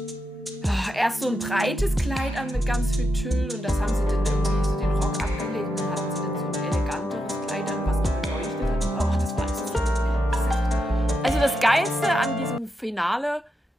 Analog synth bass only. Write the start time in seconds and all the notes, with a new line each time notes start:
1.78 F1
2.54 F1
3.30 C2
3.68 G1
4.82 G1
5.20 G1
7.86 G#1
8.62 D#1
8.99 D#2
9.37 C2
9.75 A#1
10.90 A#1
11.27 A#1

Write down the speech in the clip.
ja, erst so ein breites Kleid an mit ganz viel Tüll und das haben sie dann irgendwie so den Rock abgelegt und dann hatten sie dann so ein eleganteres Kleid an, was noch geleuchtet hat und oh, das war alles super. Ich sag doch. Also das Geilste an diesem Finale